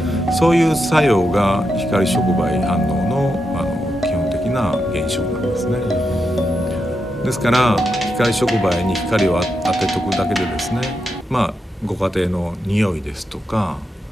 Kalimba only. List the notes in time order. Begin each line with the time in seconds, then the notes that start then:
0.28 F#5
0.97 F5
1.69 D#5
2.15 F#5
2.63 F5
4.03 D#5
4.73 C#5
5.43 B4
5.90 D#5
6.38 C#5
7.78 F#5
8.48 F5
9.20 D#5
9.65 F#5
10.13 F5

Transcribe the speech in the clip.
そういう作用が光触媒反応のあの基本的な現象なんですね。ですから光触媒に光を当てとくだけでですねまあご家庭の匂いですとか